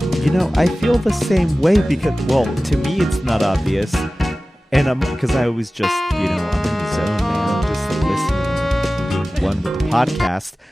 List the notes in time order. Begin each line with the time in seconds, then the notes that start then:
0.00 D#3 G#3 C#4 F#4 A#4, snare, ride
0.12 D#2, snare, ride
0.27 C#4, ride, high conga
0.40 hi-hat pedal, low conga
0.55 D#3 G#3 C#4 F#4 A#4, kick, snare, ride
0.66 C#4, ride, high conga
0.82 D#2 D#3 G#3 C#4 F#4 G#4, ride
0.94 kick, hi-hat pedal
1.08 C#2 F4 F#4 A#4, snare, ride
1.21 D#3 G#3 C#4 F#4 A#4, snare, ride
1.37 D#2 C#4 A#4, kick, snare, ride
1.48 C#2 F#4 A#4, hi-hat pedal
1.63 snare, ride, high conga
1.75 D#2 D#3 G#3 C#4 D#4 F#4 C#5, kick, ride
1.90 F#4 G#4, ride
2.02 A#1 F4, hi-hat pedal, high conga
2.18 D#3 G#3 C#4 F#4 G#4, snare, ride
2.29 D#2, snare, ride
2.44 C#4, ride, high conga
2.57 hi-hat pedal, low conga
2.72 D#3 G#3 C#4 F#4 C#5, kick, ride
2.84 C#4, ride, high conga
2.98 D#2 D#3 G#3 C#4 F#4 A#4, snare, ride
3.12 kick, snare, hi-hat pedal
3.25 C#2 F4 F#4 A#4, ride
3.29 snare
3.38 D#3 G#3 C#4 F#4 C#5, muted fretless electric bass stroke, snare, ride
3.54 D#2 C#4 F#4 A#4, kick, snare, ride
3.65 C#2 F#4 C#5, hi-hat pedal, low conga
3.81 ride, high conga
3.93 D#2 C#4 D#4 F#4 A#4, kick, snare, high conga
4.20 D#2 C#4 D#4 F#4 A#4, kick, snare, high conga
4.74 D#2 C#4 D#4 F#4 A#4, kick, snare, high conga
5.01 D#2 C#4 D#4 F#4 A#4, kick, snare, high conga
5.28 D#2 C#4 D#4 F#4 A#4, kick, snare, high conga
5.83 F4
6.11 D#2 D#4, kick, ride
6.26 ride
6.38 G#3, hi-hat pedal
6.52 D#2, kick, snare, ride
6.64 snare, ride
6.79 D#3 G#3 C#4 F#4 A#4, muted fretless electric bass stroke, ride
6.91 D#2 D#3 G#3 C#4 F#4 C5, hi-hat pedal
7.07 C5, ride
7.19 G#2 A#3, kick, ride
7.35 ride
7.46 D#3 G#3 C#4 F#4 C5, snare, hi-hat pedal
7.62 C#2 G#3, kick, ride
7.74 A#4, ride
7.88 D#3 G#3 C#4 F#4 C5, snare, ride
8.02 D#3 C4, kick, hi-hat pedal
8.17 snare, ride
8.29 A#1 C#4, kick, ride
8.44 ride
8.56 hi-hat pedal
8.71 A#1, kick, ride
8.83 snare, ride
8.98 D#3 G#3 C#4 F#4 A#4, ride
9.10 F#2 D#3 G#3 C#4 F#4 G#4, snare, hi-hat pedal
9.25 C#5, muted fretless electric bass stroke, snare, ride
9.36 D#2, kick, ride
9.52 ride
9.64 D#3 G#3 C#4 F#4 C5, hi-hat pedal
9.80 D#3, kick, ride
9.91 A#4, ride
10.07 D#3 G#3 C#4 F#4 A#4, snare, ride
10.19 D#2 F4, kick, hi-hat pedal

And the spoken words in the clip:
You know, I feel the same way because, well, to me, it's not obvious. And I'm, because I always just, you know, I'm in the zone, man. I'm just listening and being one with the podcast.